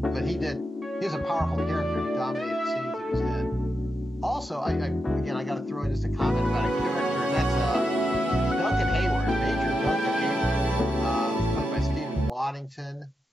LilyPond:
<<
  \new Staff \with { instrumentName = "Analog synth lead" } { \time 4/4 \key a \major \tempo 4 = 78 r4 cis''4 d''4 e''8. a'16~ | a'8. r2. r16 | b'4 cis''4 e''4 fis''4 | g''2. r4 | }
  \new Staff \with { instrumentName = "Violin section" } { \time 4/4 \key a \major r1 | r1 | <cis' b' fis''>1 | <e' cis'' a''>1 | }
  \new Staff \with { instrumentName = "Reed electric piano" } { \time 4/4 \key a \major <a cis' d' e' fis'>4. r8 <a d' e' fis'>8 <a d' e' fis'>4 r8 | <a b cis' d' e' fis'>4. r8 <gis b d' e' fis'>8 <g gis b d' e' fis'>4 r8 | <a b cis' e' fis'>4. r8 <a b cis' e' f' fis'>4. r8 | <a b cis' e' fis' g'>4. r8 <a b cis' e' fis' g'>4. r8 | }
  \new Staff \with { instrumentName = "String machine" } { \time 4/4 \key a \major << { r1 | r1 | <a b fis'>1 | <g a g'>1 | } \\ { r1 | r1 | <e cis'>1~ | <e cis'>1 | } >> }
  \new Staff \with { instrumentName = "Horn section" } { \clef bass \time 4/4 \key a \major r1 | r1 | <fis, cis e cis'>2.~ <fis, cis e cis'>8 r8 | <cis e a e'>2.~ <cis e a e'>8 r8 | }
  \new Staff \with { instrumentName = "Fingered electric bass" } { \clef bass \time 4/4 \key a \major d,8. r4 e,4 r4 r16 | b,,8 b,,4~ b,,16 r16 e,8 cis,16 r8. gis,,8 | a,,8. r8. b,,8 r8. b,,16 r16 gis,,16 gis,,8 | a,,8. r8. b,,8 cis,8 r16 a,,16 r16 cis,16 r16 cis,16 | }
>>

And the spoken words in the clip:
But he did, he was a powerful character. He dominated scenes he was in. Also, I, I again, I got to throw in just a comment about a character, and that's uh, Duncan Heyward, Major Duncan Heyward, uh, was played by Steven Waddington.